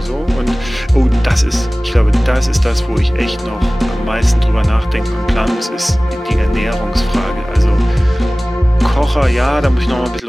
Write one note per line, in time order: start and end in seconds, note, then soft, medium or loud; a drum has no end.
0.00 0.24 D1 medium
0.00 10.20 F3 medium
0.00 10.20 F4 medium
0.00 10.20 A4 medium
0.05 closed hi-hat medium
0.27 0.85 D1 medium
0.27 snare medium
0.47 snare loud
0.47 closed hi-hat medium
0.89 1.90 A1 medium
0.89 closed hi-hat medium
1.12 snare medium
1.30 kick loud
1.30 closed hi-hat medium
1.54 snare medium
1.72 closed hi-hat medium
1.95 3.57 A1 medium
2.13 snare loud
2.13 closed hi-hat medium
2.36 closed hi-hat soft
2.55 kick loud
2.55 open hi-hat medium
2.78 closed hi-hat soft
2.97 kick loud
2.97 closed hi-hat medium
3.20 snare medium
3.39 closed hi-hat medium
3.61 4.19 D1 medium
3.61 snare medium
3.80 snare loud
3.80 closed hi-hat loud
4.22 5.24 A1 medium
4.22 snare soft
4.22 closed hi-hat medium
4.64 kick loud
4.64 closed hi-hat medium
5.05 closed hi-hat medium
5.28 5.45 D1 loud
5.28 snare medium
5.47 snare loud
5.47 closed hi-hat medium
5.89 kick loud
5.89 closed hi-hat medium
6.11 closed hi-hat soft
6.31 6.90 D1 loud
6.31 kick loud
6.31 closed hi-hat medium
6.54 snare soft
6.72 closed hi-hat medium
6.94 7.52 D1 medium
6.94 snare medium
7.14 snare loud
7.14 closed hi-hat loud
7.55 8.57 A1 medium
7.55 closed hi-hat medium
7.78 snare soft
7.97 kick loud
7.97 closed hi-hat medium
8.20 snare medium
8.39 closed hi-hat medium
8.62 10.20 A1 loud
8.80 snare loud
8.80 closed hi-hat medium
9.03 closed hi-hat soft
9.22 kick loud
9.22 open hi-hat medium
9.45 closed hi-hat soft
9.64 kick loud
9.64 closed hi-hat medium
9.87 snare medium
10.06 closed hi-hat medium